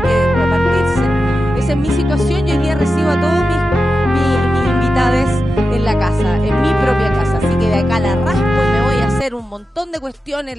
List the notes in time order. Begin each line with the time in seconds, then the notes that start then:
0.03 F1 F2 C3 F3 G#3 C4 G#4 C5
0.33 F3 G#3 C4 G#4 A#4
0.64 F3 G#3 C4 F4 G#4
0.95 G#1 F2 C3 F3 G#3 C4 G#4
1.26 F3 G#3 C4 G#4
1.57 C2 F3 G#3 C4 G#4
1.87 C#2 C#3 F3 G#3 D#4 F4
2.18 G#3 D#4 F4
2.49 F3 G#3 C#4 D#4 F4
2.80 F2 C#3 F3 G#3 D#4 F4
2.84 F4
3.10 F3 G#3 D#4 F4
3.41 G1 G#3 D#4 F4
3.72 F1 F2 C3 F3 G#3 C4 F4
3.76 G#4
4.03 F3 G#3 C4 F4 G4
4.34 F3 G#3 C4 F4
4.64 G#1 F2 C3 F3 G#3 C4 F4
4.95 F3 G#3 C4 F4
5.25 G1 F3 G#3 C4 F4
5.56 G#1 G#2 D#3 G#3 C4 D#4 G#4
5.87 G#3 C4 D#4 G#4
6.18 G#3 C4 D#4 G#4
6.49 C2 G#2 D#3 G#3 C4 D#4 G4
6.79 G#3 C4 D#4
7.11 G1 G#3 C4 D#4
7.41 F1 F2 C3 F3 G#3 C4 G#4
7.72 F3 G#3 C4 G#4
8.03 F3 G#3 C4 G#4
8.34 G#1 F2 C3 F3 G#3 C4 G#4
8.64 F3 G#3 C4 G#4
8.95 C2 F3 G#3 C4 G#4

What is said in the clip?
que repartirse. Esa es mi situación. Yo hoy día recibo a todos mis mi, mis invitados en la casa, en mi propia casa. Así que de acá la raspo y me voy a hacer un montón de cuestiones,